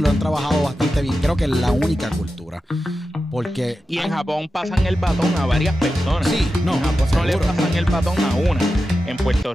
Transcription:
<<
  \new Staff \with { instrumentName = "Clean electric guitar" } { \clef bass \time 4/4 \key f \minor \tempo 4 = 102 aes8 r16 f8 ees8 c8 r16 f16 aes16 aes8 f8 | r8 ees16 f8 ees8 g8 r8 g8 r8 aes16 | r8. f8 ees8 c8 r16 ees8 f8 ees8 | c8 r16 ees8 f8 g8 r16 aes8 f8 g8 | }
  \new Staff \with { instrumentName = "Fingered electric bass" } { \clef bass \time 4/4 \key f \minor f,8 r16 f,16 r16 bes,8 f,8. f,8 ees,16 r16 ees,16 r16 | r1 | f,8 f8 f,16 r16 ees,16 r16 f,8 f16 r16 f,16 r16 c,8 | f,8 f8 f,16 r16 ees,16 r16 f,8 f16 r16 f,16 r16 c,8 | }
  \new DrumStaff \with { instrumentName = "Drums" } \drummode { \time 4/4 <hh bd sn>8 <hh sn>16 sn16 hh16 sn16 <hh bd>16 sn16 <hh bd>16 bd16 <hh sn>16 <hh bd>16 hh16 sn16 hh16 hh16 | r4 r4 r4 r4 | <bd rb>8 <bd rb sn>16 <rb sn>16 rb16 <bd sn>16 rb16 sn16 <rb sn>16 bd16 <rb sn>16 <bd sn>16 rb16 sn16 <rb sn>16 <bd rb>16 | <bd rb>8 <bd rb sn>16 sn16 rb16 <bd sn>16 hho16 sn16 rb16 bd16 <rb sn>16 <bd sn>16 rb8 rb16 <bd sn>16 | }
>>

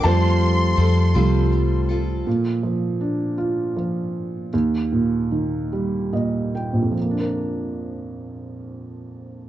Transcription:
<<
  \new Staff \with { instrumentName = "Violin section" } { \time 6/8 \key bes \major \tempo 4. = 52 c'''2~ c'''8 r8 | r2. | r2. | r2. | }
  \new Staff \with { instrumentName = "Steel-string acoustic guitar" } { \time 6/8 \key bes \major <f g c' f' a'>4 <g c' f' a'>8 <f g c' f' a'>4 <c' f' a'>8 | r2. | r2. | r2. | }
  \new Staff \with { instrumentName = "Felt piano" } { \time 6/8 \key bes \major <c'' a''>2 r4 | r2. | r2 ees''8 g''8 | r2. | }
  \new Staff \with { instrumentName = "Felt piano" } { \clef bass \time 6/8 \key bes \major <g a f'>4. <g a f'>8 r4 | bes,8 f8 d'8 f'8 f4 | ees,8 bes,8 ees8 g8 bes,4 | <bes,, f, f bes d' bes'>2. | }
  \new Staff \with { instrumentName = "Fingered electric bass" } { \clef bass \time 6/8 \key bes \major f,4 f,8 c,4. | r2. | r2. | r2. | }
>>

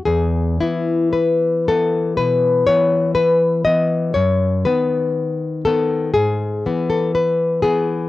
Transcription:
\new Staff \with { instrumentName = "Nylon-string guitar" } { \time 4/4 \key e \major \tempo 4 = 60 << { gis'8 e'8 b'8 a'8 b'8 cis''8 b'8 dis''8 | cis''8 b'4 a'8 gis'8. a'16 b'8 gis'8 | } \\ { e,8 <e b>4 <e b>8 b,8 <e b>4 <e b>8 | fis,8 <dis b>4 <dis b>8 gis,8 <e b>4 <e b>8 | } >> }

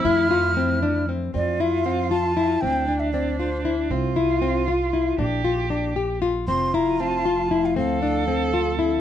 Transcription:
<<
  \new Staff \with { instrumentName = "Flute" } { \time 5/8 \key f \major \tempo 4 = 117 f'''2 r8 | d''8 e''8 f''8 a''4 | g''8. e''16 d''8 c''8. r16 | r2 r8 |
r2 r8 | c'''8 bes''8 a''4~ a''16 f''16 | f''2 r8 | }
  \new Staff \with { instrumentName = "Cello" } { \time 5/8 \key f \major e'2 r8 | f'2~ f'8 | d'2~ d'8 | f'2~ f'8 |
g'2 r8 | f'2~ f'8 | a'2~ a'8 | }
  \new Staff \with { instrumentName = "Nylon-string guitar" } { \time 5/8 \key f \major e'8 f'8 c'8 d'8 c'8 | c'8 e'8 c'8 f'8 e'8 | c'8 d'8 c'8 f'8 e'8 | c'8 e'8 c'8 f'8 e'8 |
d'8 f'8 d'8 g'8 f'8 | c'8 e'8 c'8 f'8 e'8 | c'8 d'8 c'8 f'8 e'8 | }
  \new Staff \with { instrumentName = "Ambient pad" } { \time 5/8 \key f \major << { f2~ f8 | r2 r8 | r2 r8 | r2 r8 |
r2 r8 | f''2~ f''8~ | f''2~ f''8 | } \\ { <a e'>2~ <a e'>8 | r2 r8 | r2 r8 | r2 r8 |
r2 r8 | <f a>2~ <f a>8 | <d c'>2~ <d c'>8 | } >> }
  \new Staff \with { instrumentName = "Upright bass" } { \clef bass \time 5/8 \key f \major f,2~ f,8 | f,2~ f,8 | d,2~ d,8 | c,2~ c,8 |
bes,,2~ bes,,8 | f,,2~ f,,8 | d,2~ d,8 | }
>>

